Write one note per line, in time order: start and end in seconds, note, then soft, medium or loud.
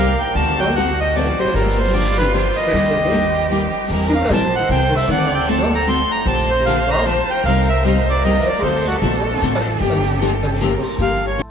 0.00 0.13 C2 medium
0.00 0.38 A#4 loud
0.00 0.21 F5 medium
0.20 0.35 G5 medium
0.35 1.30 D2 medium
0.35 0.58 D3 medium
0.35 0.58 A3 medium
0.35 0.58 C4 medium
0.35 1.40 F#4 medium
0.35 0.58 F#4 medium
0.35 0.59 A4 medium
0.35 0.59 A5 loud
0.59 0.75 G5 loud
0.76 0.87 D3 loud
0.76 0.88 A3 loud
0.76 0.88 C4 loud
0.76 0.88 F#4 loud
0.76 0.88 A4 loud
0.76 1.00 F#5 medium
1.01 1.15 D#5 loud
1.15 1.27 D3 medium
1.15 1.27 A3 medium
1.15 1.27 C4 loud
1.15 1.27 F#4 loud
1.15 1.27 A4 loud
1.15 1.39 D5 medium
1.39 1.54 C5 medium
1.54 2.49 G1 medium
1.54 1.75 D3 medium
1.54 1.76 F3 medium
1.54 1.76 A#3 medium
1.54 1.76 D4 medium
1.54 2.74 F4 medium
1.54 1.76 G4 medium
1.54 1.78 A#4 medium
1.79 1.94 C5 medium
1.93 2.05 D3 medium
1.93 2.05 F3 medium
1.93 2.05 A#3 medium
1.93 2.05 D4 medium
1.93 2.05 G4 loud
1.93 2.17 D5 medium
2.18 2.33 B4 medium
2.33 2.44 D3 medium
2.33 2.45 F3 medium
2.33 2.45 A#3 medium
2.33 2.45 D4 medium
2.33 2.45 G4 loud
2.33 2.57 C5 medium
2.56 3.47 D#5 medium
2.73 3.67 D#2 medium
2.73 2.94 D#3 medium
2.73 2.94 G3 medium
2.73 2.94 A#3 medium
2.73 2.94 D4 medium
2.73 3.93 G4 loud
2.73 2.95 G4 medium
3.12 3.23 D#3 medium
3.12 3.23 G3 medium
3.12 3.23 A#3 medium
3.12 3.23 D4 loud
3.12 3.23 G4 loud
3.51 3.62 D#3 medium
3.51 3.62 G3 medium
3.51 3.63 A#3 medium
3.51 3.63 D4 medium
3.51 3.63 G4 medium
3.90 4.22 E2 medium
3.90 4.12 E3 medium
3.90 4.12 G3 medium
3.90 4.12 C4 medium
3.90 4.12 E4 medium
3.90 4.32 A#4 loud
3.90 4.13 A#4 medium
4.15 4.30 F5 medium
4.30 4.64 A#1 medium
4.30 4.42 E3 medium
4.30 4.42 G3 medium
4.30 4.42 C4 loud
4.30 4.42 E4 loud
4.30 4.42 A#4 loud
4.30 5.07 C5 loud
4.30 4.55 A5 loud
4.55 4.70 F#5 loud
4.69 5.03 C2 medium
4.69 4.81 E3 medium
4.69 4.81 G3 medium
4.69 4.81 C4 medium
4.69 4.81 E4 medium
4.69 4.81 A#4 medium
4.69 4.94 G5 loud
4.96 5.10 E5 medium
5.08 6.03 D2 medium
5.08 5.30 D3 medium
5.08 5.30 A3 medium
5.08 5.30 C4 medium
5.08 5.30 F#4 medium
5.08 5.30 A4 medium
5.08 5.50 D5 loud
5.08 5.34 F#5 medium
5.34 5.48 G5 medium
5.48 5.59 D3 loud
5.48 5.59 A3 loud
5.48 5.59 C4 loud
5.48 5.60 F#4 loud
5.48 6.12 A4 loud
5.48 5.60 A4 loud
5.48 5.72 A5 medium
5.75 5.88 A#5 medium
5.87 5.98 D3 medium
5.87 5.98 A3 medium
5.87 5.98 C4 loud
5.87 5.99 F#4 loud
5.87 5.99 A4 medium
5.87 6.12 C6 loud
6.12 6.26 A#5 loud
6.26 7.20 A#1 medium
6.26 6.47 D3 medium
6.26 6.48 F3 medium
6.26 6.48 A#3 medium
6.26 6.48 D4 medium
6.26 6.48 G4 medium
6.26 7.40 C5 loud
6.26 6.51 A5 medium
6.50 6.65 C5 medium
6.66 6.77 D3 loud
6.66 6.77 F3 medium
6.66 6.78 A#3 loud
6.66 6.78 D4 loud
6.66 6.78 G4 loud
6.66 6.89 F5 medium
6.91 7.05 A#5 loud
7.05 7.16 D3 medium
7.05 7.16 F3 medium
7.05 7.16 A#3 medium
7.05 7.17 D4 medium
7.05 7.17 G4 medium
7.05 7.30 A5 medium
7.30 7.44 G5 medium
7.44 8.39 C2 medium
7.44 7.66 C3 medium
7.44 7.66 G3 medium
7.44 7.66 A#3 medium
7.44 7.67 D#4 medium
7.44 7.67 G4 medium
7.44 7.85 A#4 loud
7.44 7.68 F5 loud
7.69 7.84 E5 medium
7.83 7.95 C3 loud
7.83 7.95 G3 loud
7.83 7.96 A#3 loud
7.83 7.96 D#4 loud
7.83 7.96 G4 loud
7.83 8.24 C5 medium
7.83 8.08 D#5 medium
8.10 8.24 D5 loud
8.22 8.35 C3 medium
8.22 8.35 G3 medium
8.22 8.35 A#3 loud
8.22 8.35 D#4 loud
8.22 8.36 G4 loud
8.22 8.63 A#4 medium
8.22 8.47 D#5 loud
8.48 8.63 D5 medium
8.62 8.94 D2 medium
8.62 8.84 D3 medium
8.62 8.84 A3 medium
8.62 8.84 C4 medium
8.62 8.84 F#4 medium
8.62 9.82 A4 loud
8.62 8.84 A4 medium
8.62 8.86 C5 medium
8.87 8.96 F#4 medium
9.02 9.35 A#1 loud
9.02 9.13 D3 loud
9.02 9.13 A3 loud
9.02 9.13 C4 loud
9.02 9.13 F#4 loud
9.02 9.14 A4 loud
9.41 9.75 A1 medium
9.41 9.52 D3 loud
9.41 9.53 A3 loud
9.41 9.53 C4 medium
9.41 9.53 F#4 medium
9.41 9.53 A4 medium
9.80 10.75 G1 medium
9.80 10.02 D3 medium
9.80 10.02 F3 medium
9.80 10.02 A#3 medium
9.80 10.02 D4 medium
9.80 10.21 G4 loud
9.80 10.02 G4 medium
10.20 10.32 D3 loud
10.20 10.32 F3 medium
10.20 10.32 A#3 loud
10.20 10.32 D4 loud
10.20 10.32 G4 loud
10.20 10.60 A4 medium
10.59 10.71 D3 medium
10.59 10.71 F3 medium
10.59 10.72 A#3 loud
10.59 10.72 D4 loud
10.59 10.72 G4 loud
10.59 10.99 A#4 medium
10.99 11.42 G1 medium
10.99 11.20 D3 medium
10.99 11.20 F3 medium
10.99 11.20 A#3 medium
10.99 11.20 D4 medium
10.99 11.20 G4 medium
10.99 11.25 F5 medium
11.27 11.42 C#5 medium
11.38 11.42 D3 medium
11.38 11.42 F3 loud
11.38 11.42 A#3 medium